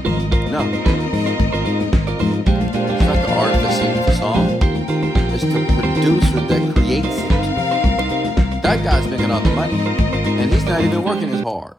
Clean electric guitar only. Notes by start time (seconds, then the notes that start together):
0.05 F4 A#4 C5
0.20 muted clean electric guitar stroke
0.32 F4 A#4 C5
0.47 muted clean electric guitar stroke
0.59 F4 A#4 C5
0.73 F4 A#4 C5
0.85 F4 A#4 C5
0.99 muted clean electric guitar stroke
1.12 muted clean electric guitar stroke
1.26 F4 A#4 C5
1.39 muted clean electric guitar stroke
1.53 F4 A#4 C5
1.65 F4 A#4 C5
1.79 muted clean electric guitar stroke
1.93 muted clean electric guitar stroke
2.07 F4 A#4 D5
2.19 F4 A#4 C5
2.34 muted clean electric guitar stroke
2.47 G#3 D4 G4
2.61 muted clean electric guitar stroke
2.74 G#3 D4 G4
2.89 G#3 D4 G4
3.01 G#3 D4 G4
3.16 muted clean electric guitar stroke
3.29 muted clean electric guitar stroke
3.42 G#3 D4 G4
3.55 muted clean electric guitar stroke
3.69 G#3 D4 G4
3.81 G#3 D4 G4
3.95 muted clean electric guitar stroke
4.07 muted clean electric guitar stroke
4.21 muted clean electric guitar stroke
4.34 G#3 D4 G4
4.49 muted clean electric guitar stroke
4.61 F4 G4 C5
4.76 muted clean electric guitar stroke
4.88 F4 G4 C5
5.03 F4 G4 C5
5.15 F4 G4 C5
5.30 muted clean electric guitar stroke
5.42 muted clean electric guitar stroke
5.56 F4 G4 C5
5.69 muted clean electric guitar stroke
5.83 F4 G4 C5
5.96 F4 G4 C5
6.10 muted clean electric guitar stroke
6.24 muted clean electric guitar stroke
6.37 F4 G4 D5
6.50 F4 G4 C5
6.65 muted clean electric guitar stroke
6.76 D#4 A#4 C5
6.91 muted clean electric guitar stroke
7.03 D#4 A#4 C5
7.18 D#4 A#4 C5
7.30 D#4 A#4 C5
7.45 muted clean electric guitar stroke
7.57 muted clean electric guitar stroke
7.71 D#4 A#4 C5
7.84 muted clean electric guitar stroke
7.99 D#4 A#4 C5
8.11 D#4 A#4 C5
8.25 muted clean electric guitar stroke
8.37 muted clean electric guitar stroke
8.52 muted clean electric guitar stroke
8.65 F4 A#4 C5
8.79 muted clean electric guitar stroke
8.92 F4 A#4 C5
9.06 muted clean electric guitar stroke
9.18 F4 A#4 C5
9.33 F4 A#4 C5
9.45 F4 A#4 C5
9.60 muted clean electric guitar stroke
9.72 muted clean electric guitar stroke
9.86 F4 A#4 C5
9.99 muted clean electric guitar stroke
10.13 F4 A#4 C5
10.25 F4 A#4 C5
10.41 muted clean electric guitar stroke
10.52 muted clean electric guitar stroke
10.67 F4 A#4 D5
10.79 F4 A#4 C5
10.93 muted clean electric guitar stroke
11.06 G#3 D4 G4
11.20 muted clean electric guitar stroke
11.32 G#3 D4 G4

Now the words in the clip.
No. It's not the artist that sings the song. It's the producer that creates it. That guy's making all the money, and he's not even working as hard.